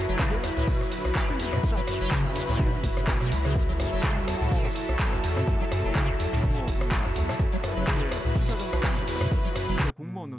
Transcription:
Already playing: analog synth pad F#3 E4 B4
0.09 analog synth bass F#1, acid bass F#3, cabasa
0.19 acid bass C#3, kick, cross-stick, snare, clap, cabasa, shaker
0.33 acid bass F#1, cabasa
0.44 acid bass E2, cross-stick, open hi-hat, cabasa, shaker
0.57 analog synth bass C#2, acid bass A2, cabasa
0.67 acid bass B2, kick, open hi-hat, cabasa
0.81 acid bass F#2, cross-stick, cabasa
0.91 open hi-hat, cabasa, shaker
1.05 analog synth bass B1, cross-stick, cabasa
1.15 acid bass F#3, kick, snare, clap, cabasa, shaker
1.29 acid bass F#1, cross-stick, cabasa
1.39 acid bass E2, open hi-hat, cabasa, shaker
1.53 analog synth bass F#2, acid bass C#3, cross-stick, cabasa
1.63 acid bass F#2, kick, cabasa, shaker
1.77 acid bass F#3, closed hi-hat, cabasa
1.87 acid bass F#2, cross-stick, open hi-hat, cabasa, shaker
2.01 analog synth bass F#1, acid bass F#3, cabasa
2.11 acid bass C#3, kick, cross-stick, snare, clap, cabasa, shaker
2.25 acid bass F#1, cabasa
2.35 acid bass E2, open hi-hat, cabasa, shaker
2.49 analog synth bass C#2, acid bass A2, snare, cabasa
2.59 analog synth bass F#1, acid bass B2, kick, cabasa, shaker
2.73 acid bass F#2, cabasa
2.83 analog synth bass F#1, kick, open hi-hat, cabasa, shaker
2.96 acid bass F#2, cross-stick, closed hi-hat, cabasa
3.07 acid bass F#2, kick, snare, clap, cabasa, shaker
3.21 acid bass B2, cross-stick, cabasa
3.31 analog synth bass C#2, acid bass A3, open hi-hat, cabasa, shaker
3.45 acid bass C#3, cross-stick, snare, cabasa
3.55 acid bass F#2, analog synth pad A4, kick, cabasa, shaker
3.69 acid bass F#3, closed hi-hat, cabasa
3.79 acid bass F#2, cross-stick, open hi-hat, cabasa, shaker
3.93 analog synth bass F#1, acid bass F#3, cabasa
4.03 acid bass C#3, kick, cross-stick, snare, clap, cabasa, shaker
4.17 acid bass F#1, cabasa
4.27 acid bass E2, cross-stick, open hi-hat, cabasa, shaker
4.41 analog synth bass C#2, acid bass A2, cabasa
4.51 acid bass B2, kick, open hi-hat, cabasa
4.65 acid bass F#2, cross-stick, cabasa
4.75 open hi-hat, cabasa, shaker
4.89 analog synth bass B1, cross-stick, cabasa
4.99 acid bass F#3, kick, snare, clap, cabasa, shaker
5.13 acid bass F#1, cross-stick, cabasa
5.24 acid bass E2, open hi-hat, cabasa, shaker
5.37 analog synth bass F#2, acid bass C#3, cross-stick, cabasa
5.47 acid bass F#2, kick, cabasa, shaker
5.61 acid bass F#3, closed hi-hat, cabasa
5.72 acid bass F#2, cross-stick, open hi-hat, cabasa, shaker
5.85 analog synth bass F#1, acid bass F#3, cabasa
5.95 acid bass C#3, kick, cross-stick, snare, clap, cabasa, shaker
6.09 acid bass F#1, cabasa
6.20 acid bass E2, open hi-hat, cabasa, shaker
6.32 analog synth bass C#2, acid bass A2, snare, cabasa
6.43 analog synth bass F#1, acid bass B2, kick, cabasa, shaker
6.57 acid bass F#2, cabasa
6.67 analog synth bass F#1, kick, open hi-hat, cabasa, shaker
6.80 cross-stick, closed hi-hat, cabasa
6.91 acid bass F#3, kick, snare, clap, cabasa, shaker
7.05 acid bass F#1, analog synth bass F#2, cross-stick, cabasa
7.15 analog synth bass C#2, acid bass E2, open hi-hat, cabasa, shaker
7.29 acid bass C#3, cross-stick, snare, cabasa
7.39 acid bass F#2, analog synth pad B4, kick, cabasa, shaker
7.52 acid bass F#3, closed hi-hat, cabasa
7.63 acid bass F#2, cross-stick, open hi-hat, cabasa, shaker
7.77 analog synth bass F#1, acid bass F#3, cabasa
7.87 acid bass C#3, kick, cross-stick, snare, clap, cabasa, shaker
8.01 acid bass F#1, cabasa
8.12 acid bass E2, cross-stick, open hi-hat, cabasa, shaker
8.25 analog synth bass C#2, acid bass A2, cabasa
8.36 acid bass B2, kick, open hi-hat, cabasa
8.49 acid bass F#2, cross-stick, cabasa
8.59 open hi-hat, cabasa, shaker
8.73 analog synth bass B1, cross-stick, cabasa
8.83 acid bass F#3, kick, snare, clap, cabasa, shaker
8.97 acid bass F#1, cross-stick, cabasa
9.07 acid bass E2, open hi-hat, cabasa
9.21 analog synth bass F#2, acid bass C#3, cross-stick, cabasa
9.31 acid bass F#2, kick, cabasa, shaker
9.45 acid bass F#3, cabasa
9.55 acid bass F#2, cross-stick, open hi-hat, cabasa, shaker
9.69 analog synth bass F#1, acid bass F#3, cabasa
9.79 acid bass C#3, kick, cross-stick, snare, clap, cabasa, shaker

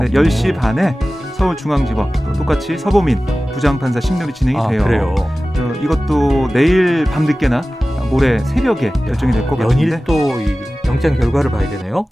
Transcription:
Already playing: fingered electric bass C#2
0.06 tonewheel organ C#3, closed hi-hat
0.25 fingered electric bass A#1, clean electric guitar E3 E4 G#4 C#5, tonewheel organ G#3 C#4 E4, kick, closed hi-hat
0.44 tonewheel organ C#3, clean electric guitar E4 G#4 C#5, closed hi-hat
0.62 clean electric guitar E3, kick, cross-stick, closed hi-hat
0.67 tonewheel organ C#4
0.83 clean electric guitar B2, tonewheel organ C#3, closed hi-hat
1.00 clean electric guitar C#3 E4 G#4 C#5, tonewheel organ G#3 C#4 E4, kick, open hi-hat
1.05 tonewheel organ E4
1.19 tonewheel organ C#3, clean electric guitar E4 G#4 C#5
1.24 tonewheel organ F#4
1.39 tonewheel organ G#4, kick, closed hi-hat
1.58 tonewheel organ C#3, closed hi-hat
1.75 fingered electric bass B1, tonewheel organ G#3 C#4 E4, clean electric guitar E4 G#4 C#5, kick, closed hi-hat
1.80 tonewheel organ F#4
1.95 tonewheel organ C#3, clean electric guitar E4 G#4 C#5
2.14 fingered electric bass C#2, tonewheel organ E4, kick, cross-stick, closed hi-hat
2.34 tonewheel organ C#3, closed hi-hat
2.52 tonewheel organ G#3 C#4 E4, clean electric guitar E4 G#4 C#5, kick, closed hi-hat
2.71 tonewheel organ C#3 C#4, clean electric guitar E4 G#4 C#5
2.91 fingered electric bass B1, clean electric guitar B2, tonewheel organ F#4, kick, closed hi-hat
3.10 tonewheel organ B2, closed hi-hat
3.27 fingered electric bass B1, clean electric guitar D#3 D#4 F#4 B4, tonewheel organ F#3 B3 D#4, kick, closed hi-hat
3.47 tonewheel organ B2 F#4, clean electric guitar D#4 F#4 B4
3.65 clean electric guitar D#3, kick, cross-stick, closed hi-hat
3.85 tonewheel organ B2, clean electric guitar C#3, closed hi-hat
4.04 clean electric guitar F#3 D#4 F#4 B4, tonewheel organ F#3 B3 D#4, kick, open hi-hat
4.23 tonewheel organ B2, clean electric guitar D#4 F#4 B4, closed hi-hat
4.42 kick, closed hi-hat
4.61 tonewheel organ B2, closed hi-hat
4.79 fingered electric bass C#2, tonewheel organ F#3 B3 D#4, clean electric guitar D#4 F#4 B4, kick, closed hi-hat
4.99 tonewheel organ B2, clean electric guitar D#4 F#4 B4
5.17 fingered electric bass D#2, tonewheel organ D#4, kick, cross-stick, closed hi-hat
5.36 tonewheel organ B2, clean electric guitar D#3, closed hi-hat
5.44 tonewheel organ F#4
5.55 clean electric guitar C#3 D#4 F#4 B4, tonewheel organ F#3 B3 D#4, kick, closed hi-hat
5.69 tonewheel organ G#4
5.74 tonewheel organ B2, clean electric guitar D#4 F#4 B4, closed hi-hat
5.92 fingered electric bass C#2, clean electric guitar C#3, tonewheel organ F#4, kick, closed hi-hat
6.11 tonewheel organ C#3, closed hi-hat
6.20 tonewheel organ G#4
6.30 fingered electric bass A#1, clean electric guitar E3 E4 G#4 C#5, tonewheel organ G#3 C#4 E4, kick, closed hi-hat
6.45 tonewheel organ F#4, clean electric guitar C#5
6.49 tonewheel organ C#3, clean electric guitar E4 G#4, closed hi-hat
6.67 clean electric guitar E3, tonewheel organ E4, kick, cross-stick, closed hi-hat
6.87 clean electric guitar B2, tonewheel organ C#3, closed hi-hat
6.95 tonewheel organ F#4
7.05 clean electric guitar C#3 E4 G#4 C#5, tonewheel organ G#3 C#4 E4, kick, open hi-hat
7.20 tonewheel organ F#4
7.25 tonewheel organ C#3, clean electric guitar E4 G#4 C#5, closed hi-hat
7.44 tonewheel organ E4, kick, closed hi-hat
7.63 tonewheel organ C#3, closed hi-hat
7.81 fingered electric bass B1, tonewheel organ G#3 C#4 E4, clean electric guitar E4 G#4 C#5, kick, open hi-hat
7.95 tonewheel organ C#4
8.01 tonewheel organ C#3, clean electric guitar E4 G#4 C#5
8.19 fingered electric bass C#2, kick, cross-stick, closed hi-hat
8.39 tonewheel organ C#3, closed hi-hat
8.47 tonewheel organ E4
8.57 tonewheel organ G#3 C#4 E4, clean electric guitar E4 G#4 C#5, kick, closed hi-hat
8.77 tonewheel organ C#3, clean electric guitar E4 G#4 C#5, closed hi-hat
8.95 fingered electric bass B1, clean electric guitar B2, tonewheel organ D#4, kick, closed hi-hat
9.14 tonewheel organ B2, closed hi-hat
9.22 tonewheel organ B3
9.32 fingered electric bass B1, clean electric guitar D#3 D#4 F#4 B4, tonewheel organ F#3 B3 D#4, kick, closed hi-hat
9.47 tonewheel organ F#4
9.53 tonewheel organ B2, clean electric guitar D#4 F#4 B4
9.70 clean electric guitar D#3, kick, cross-stick, closed hi-hat
9.91 tonewheel organ B2, clean electric guitar C#3, closed hi-hat
10.09 tonewheel organ F#3 B3 D#4 D#5, clean electric guitar F#3 D#4 F#4 B4, kick, open hi-hat
10.29 tonewheel organ B2 C#5, clean electric guitar D#4 F#4 B4
10.47 kick, closed hi-hat
10.65 tonewheel organ B2, closed hi-hat
10.84 fingered electric bass C#2, tonewheel organ F#3 B3 D#4 B4, clean electric guitar D#4 F#4 B4, kick, closed hi-hat
11.04 tonewheel organ B2, clean electric guitar D#4 F#4 B4
11.22 fingered electric bass D#2, tonewheel organ G#4, kick, cross-stick, closed hi-hat
11.41 tonewheel organ B2 F#4, clean electric guitar D#3, closed hi-hat
11.60 clean electric guitar C#3 D#4 F#4 B4, tonewheel organ F#3 B3 D#4, kick, open hi-hat

